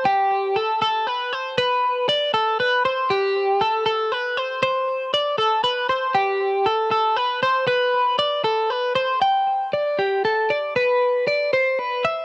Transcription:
X:1
M:6/8
L:1/8
Q:3/8=78
K:G
V:1 name="Clean electric guitar"
G2 A A B c | B2 d A B c | G2 A A B c | c2 d A B c |
G2 A A B c | B2 d A B c | g2 d G A d | B2 d c B e |]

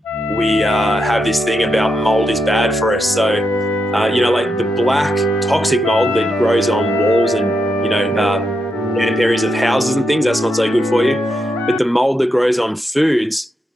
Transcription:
X:1
M:6/8
L:1/16
Q:3/8=41
K:D
V:1 name="Clarinet"
e4 d6 c2 | B4 A2 G6 | e2 d2 e2 d4 _B2 | A4- A z G A B c d f |]
V:2 name="Alto saxophone"
z2 F6 F4 | G2 G6 G4 | z2 G6 G4 | F2 F4 E2 E4 |]
V:3 name="Tenor saxophone"
z2 A,6 A,4 | B,2 B,6 B,4 | z2 _B,6 B,4 | D2 D4 C2 C4 |]
V:4 name="Baritone saxophone" clef=bass
D,,6 D,,6 | G,,6 G,,6 | G,,6 G,,6 | A,,6 A,,6 |]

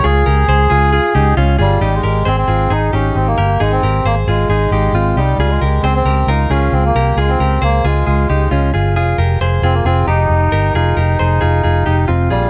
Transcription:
X:1
M:4/4
L:1/16
Q:1/4=134
K:Ab
V:1 name="Clean electric guitar"
[FA]2 [GB]2 [Ac]2 [FA]2 [FA]2 [EG]2 [DF]2 [FA]2 | [EG]2 [GB]2 [Ac]2 [FA]2 [EA]2 [EG]4 [GB]2 | [EA]2 [GB]2 [Ac]2 [FA]2 [EA]2 [EG]2 [CF]2 [EG]2 | [FA]2 [GB]2 [Ac]2 [GB]2 [FB]2 [FA]4 [GB]2 |
[FA]2 [GB]2 [Ac]2 [FA]2 [FA]2 [EG]2 [DF]2 [FA]2 | [FA]2 [GB]2 [Ac]2 [FA]2 [FA]2 [EG]4 [GB]2 | [FA]2 [GB]2 [Ac]2 [FA]2 [FA]2 [EG]2 [CF]2 [FA]2 |]
V:2 name="Melodica"
A12 z2 G,2- | G, A,3 C C3 E2 D2 C B,3 | A, C3 B,2 A,8 G,2- | G, A,3 C C3 E2 D2 C B,3 |
A, C3 B,2 A,8 z2 | z6 C B, C2 E6 | E12 z2 G,2 |]
V:3 name="Fingered electric bass" clef=bass
D,,2 D,,2 D,,2 D,,3 z D,,2 D,,2 G,,,2 | A,,,2 A,,,2 A,,,2 A,,,2 A,,,2 A,,,2 A,,,2 G,,,2 | A,,,2 A,,,2 A,,,2 A,,,2 A,,,2 A,,,2 A,,,2 C,,2 | D,,2 D,,2 D,,2 D,,2 D,,2 D,,2 D,,2 C,,2 |
D,,2 D,,2 D,,2 D,,2 D,,2 D,,2 D,,2 G,,,2 | F,,,2 F,,,2 F,,,2 F,,,2 F,,,2 F,,,2 F,,,2 G,,,2 | F,,,2 F,,,2 F,,,2 F,,,2 F,,,2 F,,,2 F,,,2 B,,,2 |]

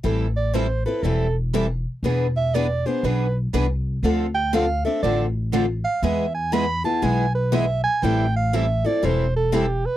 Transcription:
X:1
M:4/4
L:1/8
Q:"Swing" 1/4=120
K:Am
V:1 name="Soprano saxophone"
z d c B A z3 | z e d c B z3 | z g f e d z2 f | e ^g b a g B e g |
g f e d c A G B |]
V:2 name="Steel-string acoustic guitar"
[E,G,CEA] z [E,G,CEA] [CEA] [E,G,CEA] z [E,G,CEA] z | [E,B,D^G] z [E,B,DG] [B,DG] [E,B,DG] z [E,B,DG] z | [D,F,CDA] z [D,F,CDA] [CDA] [D,F,CDA] z [D,F,CDA] z | [E,^G,B,E^G] z [E,G,B,EG] [B,EG] [E,G,B,EG] z [E,G,B,EG] z |
[E,G,CEA] z [E,G,CEA] [CEA] [E,G,CEA] z [E,G,CEA] z |]
V:3 name="Steel-string acoustic guitar"
[E,G,CEA] z [E,G,CEA] z [E,G,CEA] z [E,G,CEA] z | [E,B,D^GB] z [E,B,DGB] z [E,B,DGB] z [E,B,DGB] z | [D,A,CFA] z [D,A,CFA] z [D,A,CFA] z [D,A,CFA] z | [E,^G,B,E^G] z [E,G,B,EG] z [E,G,B,EG] z [E,G,B,EG] z |
[E,G,CEA] z [E,G,CEA] z [E,G,CEA] z [E,G,CEA] z |]
V:4 name="Upright bass" clef=bass
A,,,4 E,,,4 | E,,,4 B,,,2 C,,2 | D,,4 A,,,4 | E,,4 B,,,4 |
A,,,4 E,,,4 |]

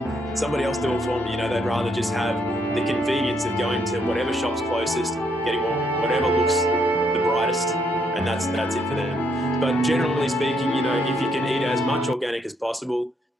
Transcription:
X:1
M:4/4
L:1/16
Q:1/4=60
K:Ddor
V:1 name="Violin"
A16 | A16 | [K:F#m] A16 |]
V:2 name="Violin"
F8 F2 G2 A4 | G2 A2 G4 F2 D2 F4 | [K:F#m] A4 G2 F2 A2 G2 A4 |]
V:3 name="Cello"
A,2 B,2 C4 D6 F2 | E4 A12 | [K:F#m] A,2 A,2 B,4 C6 E2 |]
V:4 name="Grand piano" clef=bass
D,, A, F A,, F A,, G,, A,, A, A,, F A,, F A,, G,, A,, | E,, ^C G E, G E, D, E, F,, D F F, F F, E, F, | [K:F#m] F,, C E C, E C, B,, C, C C, E C, E C, B,, C, |]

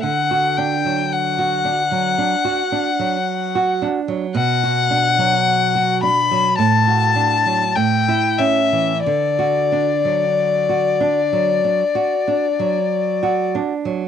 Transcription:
X:1
M:4/4
L:1/16
Q:1/4=53
K:D
V:1 name="Violin"
f2 g2 f8- f2 z2 | f6 b2 a4 g2 e2 | d12- d2 z2 |]
V:2 name="Nylon-string guitar"
D, F D F,2 F D F, D F D F,2 F D F, | B,, F D F,2 F D F, A,, F D F, A,, E C E, | D, F D F,2 F D F, D F D F,2 F D F, |]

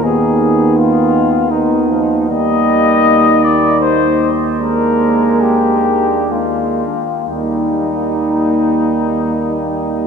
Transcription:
X:1
M:3/4
L:1/8
Q:1/4=75
K:Eb
V:1 name="Flugelhorn"
A2 F2 E2 | e3 d c z | B2 G2 F2 | E6 |]
V:2 name="French horn section"
E4 E2 | E6 | D4 D z | E6 |]
V:3 name="Euphonium"
_C4 C2 | B,4- B, z | B,4 B, z | B,6 |]
V:4 name="Trombone" clef=bass
E,4 E, F, | G,4- G, z | A,4 A, z | G,6 |]
V:5 name="Tuba" clef=bass
E,,6 | E,,6- | E,,4- E,, z | E,,6 |]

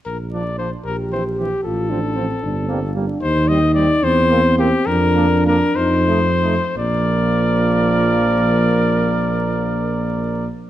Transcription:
X:1
M:6/8
L:1/16
Q:3/8=70
K:Bb
V:1 name="Trumpet"
B2 d2 c2 B2 c2 G2 | A8- A2 z2 | c2 e2 d2 c4 G2 | B4 B2 c6 |
d12- | d12 |]
V:2 name="French horn"
z6 G6 | F2 D2 C2 D2 C2 D2 | E6 C6 | D6 E3 z3 |
B,12- | B,12 |]
V:3 name="Flugelhorn"
z2 D2 D2 z2 C2 C2 | z2 C2 C2 z2 B,2 B,2 | z2 C2 C2 z2 C2 C2 | z2 D2 D2 z2 E2 E2 |
B12- | B12 |]
V:4 name="Trombone" clef=bass
z2 F,2 F,2 z2 =E,2 E,2 | z2 F,2 F,2 z2 G,2 G,2 | z2 G,2 G,2 z2 B,2 B,2 | z2 B,2 B,2 z2 A,2 A,2 |
F,12- | F,12 |]
V:5 name="Tuba" clef=bass
B,,,6 B,,,6 | A,,,6 G,,,6 | E,,6 =E,,6 | F,,6 F,,6 |
B,,,12- | B,,,12 |]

